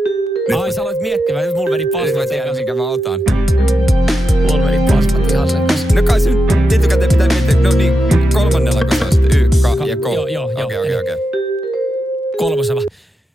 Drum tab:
HH |----------------|----------------|x-x-x-x-x-x-x---|x-x-x-x-x-x-x---|
CP |----------------|----------------|--------x-------|--------x-------|
SD |----------------|----------------|--------o-------|--------o-------|

HH |x-x-x-x-x-x-x---|x-x-x-x-x-x-x-o-|----------------|----------------|
CP |--------x-------|--------x-------|----------------|----------------|
SD |--------o-------|-------ror------|----------------|----------------|